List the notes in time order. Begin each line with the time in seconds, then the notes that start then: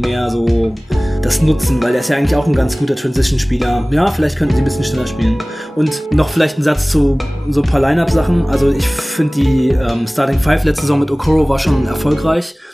Already playing: F3 G#3 C4 D#4 A#4
0.03 G1, cross-stick, closed hi-hat
0.47 D#1, kick, closed hi-hat
0.77 closed hi-hat
0.90 F#1 F#3 A3 C#4, kick, closed hi-hat
0.94 E4 A4 G#5
1.36 C#5, closed hi-hat
1.63 B4, kick, closed hi-hat
1.82 cross-stick, closed hi-hat
2.25 A4, kick, closed hi-hat
2.54 G#1 F#4, kick
2.72 closed hi-hat
3.16 F#1, kick, closed hi-hat
3.61 G#1, cross-stick, closed hi-hat
4.06 E1, closed hi-hat
4.47 F#1 F#3 A3 G#4, kick
4.51 C#4 E4 A4 G#5, closed hi-hat
4.95 C#5, closed hi-hat
5.21 B4, kick, closed hi-hat
5.40 cross-stick, closed hi-hat
5.86 A4, closed hi-hat
6.12 G#1 G#4, kick
6.31 closed hi-hat
6.75 F#1, closed hi-hat
7.20 G#1, cross-stick, closed hi-hat
7.64 E1, kick, closed hi-hat
8.06 F#1 F#3 A3 C#4, kick, closed hi-hat
8.11 E4 F#4 A4
8.53 C#5, closed hi-hat
8.74 A#4
8.80 B4, kick, closed hi-hat
8.99 cross-stick, closed hi-hat
9.41 kick, closed hi-hat
9.45 A4
9.70 G#1 F#4, kick
9.89 closed hi-hat
10.32 F#1, kick, closed hi-hat
10.78 G#1, cross-stick, closed hi-hat
11.23 E1, closed hi-hat
11.64 F#1 F#3 A3 C#4, kick, closed hi-hat
11.69 E4 A4 G#5
12.11 C#5, closed hi-hat